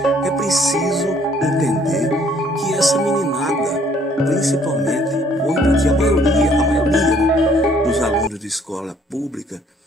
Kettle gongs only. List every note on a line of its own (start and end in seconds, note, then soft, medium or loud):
0.00 0.70 C#3 medium
0.05 2.07 C#5 medium
0.73 0.81 D4 soft
1.43 3.45 C#3 soft
2.12 2.20 D4 soft
2.80 4.83 C#5 medium
3.50 3.58 D4 soft
4.20 6.22 C#3 medium
4.88 4.96 D4 soft
5.56 7.59 C#4 medium
5.62 8.27 C#2 medium
6.26 6.34 D4 soft
7.63 7.71 D4 soft